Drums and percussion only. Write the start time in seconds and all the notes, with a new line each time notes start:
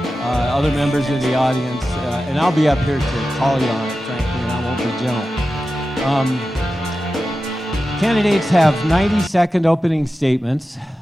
0.04 snare, open hi-hat, maracas
0.33 kick, maracas
0.49 maracas
0.63 kick, open hi-hat, maracas
0.94 maracas
1.08 maracas
1.23 snare, open hi-hat, maracas
1.52 maracas
1.67 maracas
1.82 kick, open hi-hat, maracas
2.11 maracas
2.27 maracas
2.42 snare, open hi-hat, maracas
2.71 kick
2.86 maracas
3.00 kick, crash, maracas
3.30 crash, maracas
3.44 maracas
3.59 snare, crash, maracas
3.89 crash, maracas
4.05 maracas
4.19 kick, crash, maracas
4.36 snare
4.49 crash, maracas
4.63 maracas
4.78 snare, crash, maracas
5.07 crash, maracas
5.23 maracas
5.37 kick, crash, maracas
5.67 crash, maracas
5.83 maracas
5.96 snare, crash, maracas
6.26 crash, maracas
6.41 maracas
6.55 kick, crash, maracas
6.70 snare
6.85 crash, maracas
7.00 maracas
7.14 snare, crash, maracas
7.43 crash, maracas
7.59 maracas
7.73 kick, crash, maracas
8.02 crash, maracas
8.17 maracas
8.31 snare, crash, maracas
8.61 crash, maracas
8.75 maracas
8.89 kick, crash, maracas
9.05 snare
9.19 crash, maracas